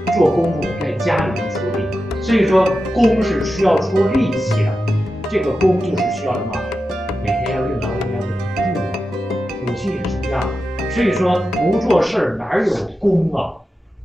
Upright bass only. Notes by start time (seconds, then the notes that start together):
Already playing: F2
0.63 G#2
1.18 G2
2.10 D2
2.66 C2
3.58 G2
4.14 G#2
5.06 D#2
5.62 G2
6.53 D2
7.08 C2
8.02 G2
8.57 G2
9.49 D2
10.05 C2
10.98 G2
11.53 D2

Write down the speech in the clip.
做功夫在家里面出力。所以说功是需要出力气的，这个功就是需要什么？每天要任劳任怨的去做。母亲也是一样。所以说不做事儿哪有功啊？